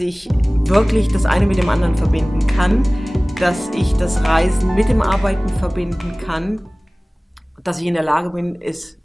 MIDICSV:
0, 0, Header, 1, 7, 480
1, 0, Start_track
1, 0, Key_signature, 1, "minor"
1, 0, Tempo, 437956
1, 334, Time_signature, 4, 2, 24, 8
1, 9658, End_track
2, 0, Start_track
2, 0, Title_t, "Soft synth lead"
2, 0, Program_c, 0, 80
2, 4561, Note_on_c, 0, 78, 92
2, 4635, Note_off_c, 0, 78, 0
2, 4645, Note_on_c, 0, 78, 95
2, 5130, Note_off_c, 0, 78, 0
2, 5142, Note_on_c, 0, 81, 89
2, 5393, Note_off_c, 0, 81, 0
2, 5766, Note_on_c, 0, 78, 90
2, 6014, Note_off_c, 0, 78, 0
2, 6489, Note_on_c, 0, 76, 91
2, 6735, Note_off_c, 0, 76, 0
2, 7290, Note_on_c, 0, 81, 94
2, 7514, Note_off_c, 0, 81, 0
2, 7528, Note_on_c, 0, 79, 95
2, 8012, Note_off_c, 0, 79, 0
2, 9658, End_track
3, 0, Start_track
3, 0, Title_t, "Ambient pad"
3, 0, Program_c, 1, 92
3, 343, Note_on_c, 1, 55, 77
3, 346, Note_on_c, 1, 83, 71
3, 348, Note_on_c, 1, 74, 66
3, 348, Note_on_c, 1, 84, 80
3, 2242, Note_off_c, 1, 74, 0
3, 2242, Note_off_c, 1, 84, 0
3, 2259, Note_on_c, 1, 81, 69
3, 2261, Note_on_c, 1, 78, 70
3, 4141, Note_off_c, 1, 55, 0
3, 4142, Note_off_c, 1, 83, 0
3, 4159, Note_off_c, 1, 78, 0
3, 4171, Note_on_c, 1, 66, 76
3, 4174, Note_on_c, 1, 84, 86
3, 4178, Note_on_c, 1, 76, 68
3, 6059, Note_off_c, 1, 81, 0
3, 6074, Note_off_c, 1, 66, 0
3, 6075, Note_off_c, 1, 84, 0
3, 6077, Note_off_c, 1, 76, 0
3, 6090, Note_on_c, 1, 74, 72
3, 6094, Note_on_c, 1, 76, 70
3, 6098, Note_on_c, 1, 55, 78
3, 6098, Note_on_c, 1, 86, 82
3, 7993, Note_off_c, 1, 74, 0
3, 7995, Note_off_c, 1, 76, 0
3, 7997, Note_off_c, 1, 55, 0
3, 7997, Note_off_c, 1, 86, 0
3, 9658, End_track
4, 0, Start_track
4, 0, Title_t, "Synth texture"
4, 0, Program_c, 2, 99
4, 4166, Note_on_c, 2, 76, 80
4, 8022, Note_off_c, 2, 76, 0
4, 9658, End_track
5, 0, Start_track
5, 0, Title_t, "Tine electric piano"
5, 0, Program_c, 3, 4
5, 286, Note_on_c, 3, 59, 70
5, 314, Note_on_c, 3, 60, 65
5, 346, Note_on_c, 3, 62, 67
5, 375, Note_on_c, 3, 67, 75
5, 546, Control_c, 3, 64, 127
5, 1969, Note_off_c, 3, 59, 0
5, 1983, Note_off_c, 3, 60, 0
5, 1994, Note_on_c, 3, 59, 78
5, 1998, Note_off_c, 3, 62, 0
5, 2004, Note_on_c, 3, 60, 73
5, 2013, Note_off_c, 3, 67, 0
5, 2020, Note_on_c, 3, 62, 74
5, 2033, Note_on_c, 3, 67, 85
5, 2204, Note_on_c, 3, 57, 75
5, 2222, Note_off_c, 3, 59, 0
5, 2228, Note_off_c, 3, 60, 0
5, 2235, Note_on_c, 3, 59, 69
5, 2236, Note_off_c, 3, 62, 0
5, 2242, Note_off_c, 3, 67, 0
5, 2263, Note_on_c, 3, 62, 67
5, 2267, Control_c, 3, 64, 0
5, 2294, Note_on_c, 3, 66, 80
5, 2491, Control_c, 3, 64, 127
5, 3888, Note_off_c, 3, 57, 0
5, 3903, Note_off_c, 3, 59, 0
5, 3906, Note_on_c, 3, 57, 77
5, 3917, Note_off_c, 3, 62, 0
5, 3924, Note_on_c, 3, 59, 74
5, 3933, Note_off_c, 3, 66, 0
5, 3942, Note_on_c, 3, 62, 75
5, 3953, Note_on_c, 3, 66, 87
5, 4122, Note_off_c, 3, 57, 0
5, 4135, Note_on_c, 3, 57, 76
5, 4147, Note_off_c, 3, 59, 0
5, 4156, Note_off_c, 3, 62, 0
5, 4162, Note_off_c, 3, 66, 0
5, 4163, Note_on_c, 3, 60, 70
5, 4187, Control_c, 3, 64, 0
5, 4193, Note_on_c, 3, 64, 66
5, 4222, Note_on_c, 3, 66, 82
5, 4381, Control_c, 3, 64, 127
5, 5813, Note_off_c, 3, 57, 0
5, 5827, Note_off_c, 3, 60, 0
5, 5828, Note_on_c, 3, 57, 81
5, 5842, Note_off_c, 3, 64, 0
5, 5845, Note_on_c, 3, 60, 70
5, 5857, Note_off_c, 3, 66, 0
5, 5858, Note_on_c, 3, 64, 72
5, 5875, Note_on_c, 3, 66, 86
5, 6054, Note_on_c, 3, 55, 78
5, 6060, Note_off_c, 3, 57, 0
5, 6068, Note_off_c, 3, 60, 0
5, 6074, Note_off_c, 3, 64, 0
5, 6081, Note_on_c, 3, 59, 69
5, 6083, Note_off_c, 3, 66, 0
5, 6107, Control_c, 3, 64, 0
5, 6109, Note_on_c, 3, 62, 68
5, 6139, Note_on_c, 3, 66, 82
5, 6310, Control_c, 3, 64, 127
5, 7733, Note_off_c, 3, 55, 0
5, 7746, Note_off_c, 3, 59, 0
5, 7747, Note_on_c, 3, 55, 75
5, 7760, Note_off_c, 3, 62, 0
5, 7765, Note_on_c, 3, 59, 67
5, 7775, Note_off_c, 3, 66, 0
5, 7779, Note_on_c, 3, 62, 67
5, 7794, Note_on_c, 3, 66, 80
5, 7916, Note_off_c, 3, 55, 0
5, 7925, Note_off_c, 3, 59, 0
5, 7931, Note_off_c, 3, 62, 0
5, 7939, Note_off_c, 3, 66, 0
5, 8030, Control_c, 3, 64, 0
5, 9658, End_track
6, 0, Start_track
6, 0, Title_t, "Sub bass"
6, 0, Program_c, 4, 38
6, 334, Note_on_c, 4, 33, 96
6, 560, Note_off_c, 4, 33, 0
6, 569, Note_on_c, 4, 33, 91
6, 1277, Note_off_c, 4, 33, 0
6, 1283, Note_on_c, 4, 33, 92
6, 2237, Note_off_c, 4, 33, 0
6, 2250, Note_on_c, 4, 31, 95
6, 2478, Note_off_c, 4, 31, 0
6, 2492, Note_on_c, 4, 31, 95
6, 3202, Note_off_c, 4, 31, 0
6, 3452, Note_on_c, 4, 31, 98
6, 3590, Note_off_c, 4, 31, 0
6, 4174, Note_on_c, 4, 30, 95
6, 4400, Note_off_c, 4, 30, 0
6, 4414, Note_on_c, 4, 30, 97
6, 5123, Note_off_c, 4, 30, 0
6, 5133, Note_on_c, 4, 30, 94
6, 6082, Note_off_c, 4, 30, 0
6, 6094, Note_on_c, 4, 28, 93
6, 6320, Note_off_c, 4, 28, 0
6, 6330, Note_on_c, 4, 28, 98
6, 7293, Note_on_c, 4, 35, 81
6, 7309, Note_off_c, 4, 28, 0
6, 7431, Note_off_c, 4, 35, 0
6, 7769, Note_on_c, 4, 35, 80
6, 7909, Note_off_c, 4, 35, 0
6, 9658, End_track
7, 0, Start_track
7, 0, Title_t, "Drums"
7, 329, Note_on_c, 9, 36, 113
7, 439, Note_off_c, 9, 36, 0
7, 480, Note_on_c, 9, 42, 31
7, 590, Note_off_c, 9, 42, 0
7, 721, Note_on_c, 9, 42, 57
7, 813, Note_on_c, 9, 26, 96
7, 831, Note_off_c, 9, 42, 0
7, 922, Note_off_c, 9, 26, 0
7, 961, Note_on_c, 9, 42, 41
7, 1071, Note_off_c, 9, 42, 0
7, 1199, Note_on_c, 9, 42, 55
7, 1309, Note_off_c, 9, 42, 0
7, 1441, Note_on_c, 9, 42, 44
7, 1528, Note_on_c, 9, 36, 95
7, 1551, Note_off_c, 9, 42, 0
7, 1638, Note_off_c, 9, 36, 0
7, 1684, Note_on_c, 9, 42, 52
7, 1684, Note_on_c, 9, 61, 34
7, 1771, Note_on_c, 9, 26, 105
7, 1794, Note_off_c, 9, 42, 0
7, 1794, Note_off_c, 9, 61, 0
7, 1881, Note_off_c, 9, 26, 0
7, 1922, Note_on_c, 9, 42, 29
7, 2032, Note_off_c, 9, 42, 0
7, 2159, Note_on_c, 9, 42, 53
7, 2249, Note_on_c, 9, 36, 122
7, 2269, Note_off_c, 9, 42, 0
7, 2359, Note_off_c, 9, 36, 0
7, 2397, Note_on_c, 9, 42, 31
7, 2506, Note_off_c, 9, 42, 0
7, 2639, Note_on_c, 9, 42, 57
7, 2727, Note_on_c, 9, 26, 98
7, 2748, Note_off_c, 9, 42, 0
7, 2836, Note_off_c, 9, 26, 0
7, 2878, Note_on_c, 9, 42, 42
7, 2969, Note_on_c, 9, 61, 58
7, 2988, Note_off_c, 9, 42, 0
7, 3079, Note_off_c, 9, 61, 0
7, 3118, Note_on_c, 9, 42, 59
7, 3228, Note_off_c, 9, 42, 0
7, 3360, Note_on_c, 9, 42, 44
7, 3451, Note_on_c, 9, 36, 102
7, 3452, Note_on_c, 9, 61, 36
7, 3470, Note_off_c, 9, 42, 0
7, 3560, Note_off_c, 9, 36, 0
7, 3562, Note_off_c, 9, 61, 0
7, 3606, Note_on_c, 9, 42, 52
7, 3692, Note_on_c, 9, 26, 109
7, 3715, Note_off_c, 9, 42, 0
7, 3802, Note_off_c, 9, 26, 0
7, 3845, Note_on_c, 9, 42, 30
7, 3845, Note_on_c, 9, 61, 35
7, 3955, Note_off_c, 9, 42, 0
7, 3955, Note_off_c, 9, 61, 0
7, 4084, Note_on_c, 9, 42, 53
7, 4171, Note_on_c, 9, 36, 127
7, 4194, Note_off_c, 9, 42, 0
7, 4281, Note_off_c, 9, 36, 0
7, 4328, Note_on_c, 9, 42, 30
7, 4438, Note_off_c, 9, 42, 0
7, 4568, Note_on_c, 9, 42, 55
7, 4658, Note_on_c, 9, 26, 101
7, 4677, Note_off_c, 9, 42, 0
7, 4767, Note_off_c, 9, 26, 0
7, 4812, Note_on_c, 9, 42, 44
7, 4922, Note_off_c, 9, 42, 0
7, 5045, Note_on_c, 9, 42, 58
7, 5155, Note_off_c, 9, 42, 0
7, 5287, Note_on_c, 9, 42, 44
7, 5374, Note_on_c, 9, 36, 106
7, 5397, Note_off_c, 9, 42, 0
7, 5483, Note_off_c, 9, 36, 0
7, 5524, Note_on_c, 9, 42, 53
7, 5524, Note_on_c, 9, 61, 32
7, 5613, Note_on_c, 9, 26, 111
7, 5634, Note_off_c, 9, 42, 0
7, 5634, Note_off_c, 9, 61, 0
7, 5722, Note_off_c, 9, 26, 0
7, 5767, Note_on_c, 9, 42, 30
7, 5876, Note_off_c, 9, 42, 0
7, 6008, Note_on_c, 9, 42, 53
7, 6093, Note_on_c, 9, 36, 127
7, 6118, Note_off_c, 9, 42, 0
7, 6203, Note_off_c, 9, 36, 0
7, 6249, Note_on_c, 9, 42, 30
7, 6358, Note_off_c, 9, 42, 0
7, 6481, Note_on_c, 9, 36, 63
7, 6489, Note_on_c, 9, 42, 56
7, 6578, Note_on_c, 9, 26, 99
7, 6591, Note_off_c, 9, 36, 0
7, 6598, Note_off_c, 9, 42, 0
7, 6688, Note_off_c, 9, 26, 0
7, 6726, Note_on_c, 9, 42, 42
7, 6818, Note_on_c, 9, 61, 57
7, 6836, Note_off_c, 9, 42, 0
7, 6927, Note_off_c, 9, 61, 0
7, 6967, Note_on_c, 9, 42, 54
7, 7077, Note_off_c, 9, 42, 0
7, 7208, Note_on_c, 9, 42, 40
7, 7292, Note_on_c, 9, 36, 103
7, 7298, Note_on_c, 9, 61, 35
7, 7318, Note_off_c, 9, 42, 0
7, 7402, Note_off_c, 9, 36, 0
7, 7408, Note_off_c, 9, 61, 0
7, 7446, Note_on_c, 9, 42, 52
7, 7534, Note_on_c, 9, 26, 109
7, 7555, Note_off_c, 9, 42, 0
7, 7644, Note_off_c, 9, 26, 0
7, 7687, Note_on_c, 9, 42, 29
7, 7687, Note_on_c, 9, 61, 34
7, 7797, Note_off_c, 9, 42, 0
7, 7797, Note_off_c, 9, 61, 0
7, 7925, Note_on_c, 9, 42, 53
7, 8034, Note_off_c, 9, 42, 0
7, 9658, End_track
0, 0, End_of_file